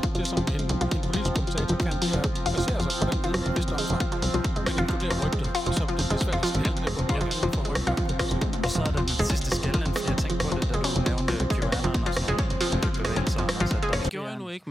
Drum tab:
HH |xxxxxxxxxxxxxxxx|xxoxxxoxxxoxxxox|xxoxxxoxxxoxxxox|xxoxxxoxxxoxxxox|
SD |----------------|--------------r-|----------r---r-|--------------r-|
T1 |----------------|----------------|----------------|----------------|
T2 |----------------|----------------|----------------|----------------|
BD |o---o---o-o-o---|o---o---o---o---|o---o---o-o-o---|o---o---o---o---|

HH |xxoxxxoxxxoxxxox|xxoxxxoxxxoxxxox|xxoxxxoxxxoxxxox|xxoxxxoxxxoxxxox|
SD |------r---r---r-|------r---r---r-|------r---r---r-|------r---r---r-|
T1 |------------oo--|----------------|----------------|----------------|
T2 |---------------o|----------------|----------------|----------------|
BD |o---o---o-o-o---|o---o---o---o---|o---o---o-o-o---|o---o---o---o---|